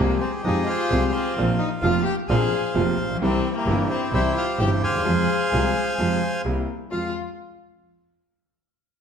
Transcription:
0.00 0.18 C2 loud
0.00 0.18 C2 medium
0.00 0.18 C3 medium
0.00 0.18 F3 medium
0.00 0.18 G#3 medium
0.00 0.19 A#3 medium
0.00 0.18 C4 medium
0.00 0.18 G4 medium
0.00 0.45 G4 medium
0.00 0.42 G#4 medium
0.00 0.19 A#4 medium
0.21 0.32 C4 medium
0.21 0.31 C5 medium
0.43 0.64 F2 loud
0.43 0.65 F2 medium
0.43 0.65 F3 medium
0.43 0.65 G#3 medium
0.43 0.65 C4 medium
0.43 0.65 D#4 medium
0.43 0.65 G4 medium
0.43 1.34 G4 medium
0.43 0.68 G#4 medium
0.43 0.68 D#5 loud
0.66 1.10 F4 medium
0.66 1.34 G#4 medium
0.66 1.10 C5 medium
0.66 1.15 F5 loud
0.90 1.10 C2 loud
0.90 1.10 C2 medium
0.90 1.10 C3 medium
0.90 1.10 F3 medium
0.90 1.10 G#3 medium
0.90 1.10 C4 medium
0.90 1.10 G4 medium
1.12 1.57 C4 medium
1.12 2.02 F4 medium
1.12 1.60 C5 loud
1.37 1.56 A#1 loud
1.37 1.57 A#1 medium
1.37 1.57 A#2 medium
1.37 1.57 C3 medium
1.37 1.57 F3 medium
1.37 1.57 A#3 medium
1.37 1.57 F4 medium
1.58 1.69 D#4 medium
1.58 1.69 D#5 medium
1.82 2.02 F1 loud
1.82 2.03 F1 medium
1.82 2.03 F2 medium
1.82 2.03 C3 medium
1.82 2.02 F3 medium
1.82 2.03 A#3 medium
1.82 2.03 F4 medium
1.82 2.04 F5 loud
2.04 2.14 G4 medium
2.04 2.16 G5 loud
2.28 2.48 A#1 loud
2.28 2.49 A#1 loud
2.28 2.49 A#2 loud
2.28 2.49 C3 medium
2.28 2.49 F3 medium
2.28 2.49 A#3 medium
2.28 2.49 F4 medium
2.28 2.71 G#4 medium
2.28 3.17 C5 medium
2.28 3.17 F5 medium
2.28 2.71 G#5 loud
2.75 2.94 F1 loud
2.75 2.94 F1 medium
2.75 2.94 F2 loud
2.75 2.94 C3 medium
2.75 2.94 F3 medium
2.75 2.95 A#3 medium
2.75 2.95 F4 loud
2.98 3.19 A#1 medium
3.04 3.10 A1 medium
3.10 3.15 A#1 medium
3.15 3.21 B1 medium
3.20 3.40 C2 loud
3.20 3.41 C2 loud
3.20 3.41 C3 loud
3.20 3.41 E3 medium
3.20 3.41 G3 medium
3.20 3.53 C4 medium
3.20 3.41 E4 loud
3.20 3.56 E4 medium
3.20 3.55 G4 medium
3.20 3.54 C5 medium
3.54 3.87 A#3 medium
3.54 4.45 E4 medium
3.54 4.13 G4 medium
3.54 3.88 A#4 medium
3.66 3.86 G1 loud
3.66 3.87 G2 loud
3.66 3.86 C3 medium
3.66 3.87 E3 medium
3.66 3.86 G3 medium
3.66 3.87 E4 medium
3.90 4.12 C4 medium
3.90 4.13 C5 medium
4.12 4.32 C2 loud
4.12 4.33 C2 loud
4.12 4.33 C3 medium
4.12 4.33 E3 medium
4.12 4.33 G3 medium
4.12 4.35 E4 medium
4.12 4.33 E4 medium
4.12 5.02 G4 medium
4.12 4.82 C5 medium
4.12 4.37 E5 loud
4.35 4.57 F4 medium
4.35 4.58 F5 loud
4.58 4.78 G1 loud
4.58 4.79 G1 medium
4.58 4.79 G2 medium
4.58 4.79 C3 medium
4.58 4.80 E3 medium
4.58 4.79 G3 medium
4.58 4.79 E4 medium
4.58 4.70 G4 medium
4.58 4.70 G5 loud
4.82 5.04 D#2 medium
4.82 6.41 G#4 medium
4.82 6.41 C5 medium
4.82 6.42 F5 medium
4.82 6.41 G#5 loud
4.88 4.94 D2 medium
4.95 5.00 D#2 medium
5.01 5.06 E2 medium
5.01 5.24 F2 loud
5.01 5.24 C3 medium
5.01 5.24 F3 medium
5.01 5.24 G#3 medium
5.05 5.24 F2 medium
5.05 5.25 F4 medium
5.52 5.71 C2 loud
5.52 5.72 C2 medium
5.52 5.72 C3 medium
5.52 5.72 F3 medium
5.52 5.72 G#3 medium
5.52 5.72 F4 medium
5.98 6.18 F2 medium
5.98 6.18 C3 medium
5.98 6.19 F3 medium
5.98 6.18 G#3 medium
5.98 6.18 F4 medium
6.45 6.64 C2 loud
6.45 6.65 C2 medium
6.45 6.65 C3 medium
6.45 6.65 G3 medium
6.45 6.65 A#3 medium
6.45 6.65 E4 medium
6.91 7.11 F2 medium
6.91 7.11 G#3 soft
6.91 7.11 C4 medium
6.91 7.13 F4 medium
6.91 7.11 F4 medium
6.91 7.13 F5 medium

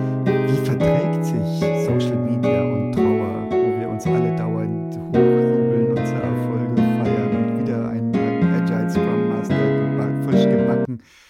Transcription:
0.00 0.77 C3 medium
0.00 0.21 G#3 medium
0.00 0.22 D#4 medium
0.00 0.22 G4 medium
0.26 0.76 G#3 medium
0.26 0.76 D#4 medium
0.26 0.76 G4 medium
0.80 1.86 E3 medium
0.80 1.34 D4 medium
0.80 1.34 G#4 medium
0.80 1.34 C#5 medium
1.61 2.38 D4 medium
1.61 2.39 G#4 medium
1.61 2.39 C#5 medium
1.89 2.95 B2 medium
2.43 2.93 D4 medium
2.43 2.93 G#4 medium
2.43 2.93 C#5 medium
2.96 4.03 A3 medium
2.96 3.47 E4 medium
2.96 3.47 F#4 medium
2.96 3.48 C#5 medium
3.50 4.01 E4 soft
3.50 4.01 F#4 medium
3.50 4.02 C#5 medium
4.05 5.11 E3 medium
4.05 5.10 E4 soft
4.05 5.10 F#4 soft
4.05 5.10 C#5 medium
5.14 6.20 C3 medium
5.14 5.91 A#3 medium
5.14 5.92 D#4 medium
5.14 5.92 F#4 medium
5.96 6.73 A3 medium
5.96 6.73 D#4 medium
5.96 6.74 F4 medium
6.23 7.29 B2 medium
6.77 7.00 A3 medium
6.77 7.00 D#4 medium
6.77 7.00 F4 medium
7.05 7.82 G#3 medium
7.05 7.82 C#4 medium
7.05 7.83 F4 medium
7.32 8.38 A#2 medium
8.13 8.91 G#3 medium
8.13 8.91 C#4 medium
8.13 8.91 F4 medium
8.41 9.47 F3 medium
8.95 9.45 G#3 medium
8.95 9.45 C#4 medium
8.95 9.46 F4 medium
9.49 10.56 C#3 medium
9.49 10.27 G#3 medium
9.49 10.27 B3 soft
9.49 10.27 E4 medium
10.32 10.85 G3 medium
10.32 10.85 A#3 medium
10.32 10.85 E4 medium
10.58 10.85 C3 medium

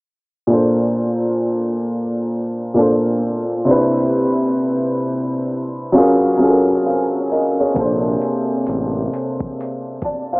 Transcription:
0.47 2.00 A#2 medium
0.47 2.01 A#3 medium
0.47 2.02 D4 medium
0.52 2.02 A4 medium
0.52 2.03 C5 medium
2.74 3.66 A#2 medium
2.74 3.67 A#3 medium
2.74 3.67 D4 medium
2.79 3.69 A4 medium
2.79 3.69 C5 medium
3.65 5.18 C3 medium
3.65 5.19 C4 medium
3.65 5.20 D4 medium
3.69 5.20 E4 medium
3.69 5.21 B4 medium
5.92 6.33 F#3 medium
5.92 6.34 C#4 medium
5.92 6.34 F4 medium
5.97 6.35 G#4 medium
5.97 6.36 A#4 medium
6.37 7.56 F#3 medium
6.37 7.57 C#4 medium
6.37 7.57 F4 medium
6.42 6.87 G#4 medium
6.42 6.50 A4 medium
6.50 6.91 A#4 medium
6.86 7.30 C5 soft
6.86 7.29 F5 medium
7.32 7.59 A#4 medium
7.32 7.59 D#5 medium
7.60 8.04 G#4 medium
7.60 8.03 C#5 medium
7.74 8.17 A#1 loud
7.74 9.27 C3 medium
7.74 9.28 A#3 medium
7.74 7.85 C4 medium
7.74 kick medium
7.74 closed hi-hat medium
7.79 9.30 A4 medium
7.79 9.30 C5 medium
7.84 9.32 D4 medium
8.22 closed hi-hat medium
8.66 9.08 A1 loud
8.66 closed hi-hat medium
9.14 closed hi-hat medium
9.40 kick medium
9.60 closed hi-hat medium
10.02 10.32 D5 soft
10.02 10.31 A5 medium
10.02 kick medium
10.02 closed hi-hat medium
10.33 10.40 C5 medium
10.33 10.40 F5 medium

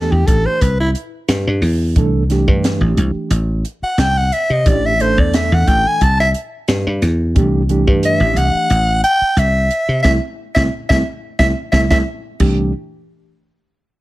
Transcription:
0.00 0.10 E2 medium
0.00 0.58 E3 medium
0.00 0.59 A3 medium
0.00 0.59 D4 medium
0.00 0.59 G4 medium
0.00 0.13 A4 medium
0.12 0.27 E2 medium
0.12 0.28 G4 medium
0.27 0.45 A1 medium
0.27 0.47 A4 medium
0.27 kick medium
0.27 closed hi-hat medium
0.46 0.63 C5 medium
0.61 0.94 C2 medium
0.61 0.80 B4 medium
0.61 kick medium
0.61 closed hi-hat medium
0.80 0.90 E4 medium
0.95 closed hi-hat medium
1.28 1.46 G2 medium
1.28 snare loud
1.28 closed hi-hat medium
1.47 1.61 G2 medium
1.62 1.98 E2 medium
1.62 open hi-hat medium
1.96 2.45 C2 medium
1.96 2.21 E3 medium
1.96 2.22 A3 medium
1.96 2.22 D4 medium
1.96 2.23 A4 medium
1.96 kick loud
1.96 closed hi-hat medium
2.29 3.28 E3 medium
2.29 3.28 A3 medium
2.29 3.29 D4 medium
2.29 3.29 G4 medium
2.29 snare soft
2.29 closed hi-hat medium
2.48 2.80 G2 medium
2.48 kick medium
2.64 snare loud
2.64 closed hi-hat medium
2.81 2.96 A1 medium
2.97 3.14 C2 loud
2.97 closed hi-hat medium
3.15 muted slap bass stroke soft
3.30 3.63 A1 medium
3.30 closed hi-hat medium
3.65 closed hi-hat medium
3.82 4.01 F#5 medium
3.82 muted slap bass stroke soft
3.98 4.30 C2 medium
3.98 4.19 G5 loud
3.98 snare loud
3.98 closed hi-hat medium
4.17 4.34 F#5 medium
4.32 4.54 E5 medium
4.32 closed hi-hat soft
4.50 4.65 C3 medium
4.50 4.69 D#5 medium
4.66 5.18 A1 medium
4.66 4.91 E3 medium
4.66 4.91 A3 medium
4.66 4.92 D4 medium
4.66 4.92 G4 medium
4.66 4.87 D5 medium
4.66 kick loud
4.66 closed hi-hat medium
4.86 5.03 E5 loud
4.99 5.98 E3 medium
4.99 5.98 A3 medium
4.99 5.98 D4 medium
4.99 5.98 A4 medium
4.99 5.21 C5 medium
4.99 closed hi-hat medium
5.18 5.49 E2 medium
5.18 5.36 D5 medium
5.18 kick medium
5.34 5.56 E5 medium
5.34 snare loud
5.34 closed hi-hat medium
5.52 5.66 E2 medium
5.52 5.69 F#5 medium
5.67 5.84 A1 medium
5.67 5.89 G5 loud
5.67 kick medium
5.67 closed hi-hat medium
5.88 6.04 G#5 medium
6.01 6.33 C2 loud
6.01 6.20 A5 loud
6.01 kick medium
6.01 closed hi-hat medium
6.19 6.29 E5 loud
6.19 snare soft
6.34 closed hi-hat medium
6.68 6.85 G2 medium
6.68 snare loud
6.68 closed hi-hat medium
6.87 7.01 G2 medium
7.02 7.38 E2 medium
7.02 snare soft
7.02 closed hi-hat medium
7.35 7.84 C2 medium
7.35 7.60 E3 medium
7.35 7.61 A3 medium
7.35 7.61 D4 medium
7.35 7.62 G4 medium
7.35 kick loud
7.35 closed hi-hat medium
7.69 8.67 E3 medium
7.69 8.67 A3 medium
7.69 8.68 D4 medium
7.69 8.68 G4 medium
7.69 closed hi-hat medium
7.87 8.19 G2 medium
7.87 kick medium
8.03 8.39 E5 loud
8.03 closed hi-hat medium
8.20 8.35 A1 medium
8.36 8.53 C2 medium
8.36 9.03 F#5 loud
8.36 closed hi-hat medium
8.70 9.02 A1 medium
8.70 closed hi-hat medium
9.04 9.40 G5 loud
9.04 closed hi-hat medium
9.21 muted slap bass stroke soft
9.36 9.69 C2 medium
9.36 10.02 E5 medium
9.36 closed hi-hat medium
9.71 closed hi-hat medium
9.89 10.04 C3 medium
10.03 10.18 C2 loud
10.03 10.17 A3 loud
10.03 10.17 C4 medium
10.03 10.17 E4 loud
10.03 10.12 E5 loud
10.03 kick medium
10.03 snare medium
10.55 10.68 C2 medium
10.55 10.67 A3 loud
10.55 10.67 C4 loud
10.55 10.67 E4 medium
10.55 10.63 E5 medium
10.55 kick medium
10.55 snare medium
10.89 11.02 C2 loud
10.89 11.00 A3 loud
10.89 11.00 C4 loud
10.89 11.00 E4 loud
10.89 10.97 E5 loud
10.89 kick loud
10.89 snare medium
11.39 11.52 C2 loud
11.39 11.51 A3 medium
11.39 11.51 C4 medium
11.39 11.51 E4 medium
11.39 11.48 E5 medium
11.39 kick medium
11.39 snare medium
11.72 11.86 C2 loud
11.72 11.84 A3 loud
11.72 11.84 C4 loud
11.72 11.85 E4 loud
11.72 11.81 E5 medium
11.72 kick medium
11.72 snare medium
11.90 12.02 C2 loud
11.90 12.01 A3 loud
11.90 12.01 C4 loud
11.90 12.01 E4 loud
11.90 11.98 E5 medium
11.90 kick loud
11.90 snare medium
12.40 12.71 C2 loud
12.40 12.71 E3 medium
12.40 12.71 A3 medium
12.40 12.71 D4 medium
12.40 12.71 G4 medium
12.40 kick loud
12.40 crash medium

